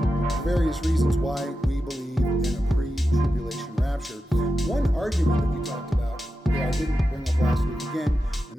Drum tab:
HH |-o-o-o-o|-o-o-o-o|-o-o-o-o|-o-o-o-o|
BD |o-o-o-o-|o-o-o-o-|o-o-o-o-|o-o-o-o-|